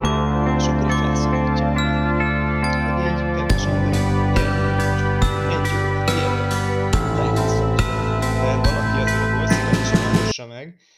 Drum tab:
HH |----------------|x-x-x-x-x-x-x-x-|x-x-x-x-x-x-----|
SD |----------------|----r-------r---|----r-------oooo|
BD |----------------|o---o---o-------|o---o---o-------|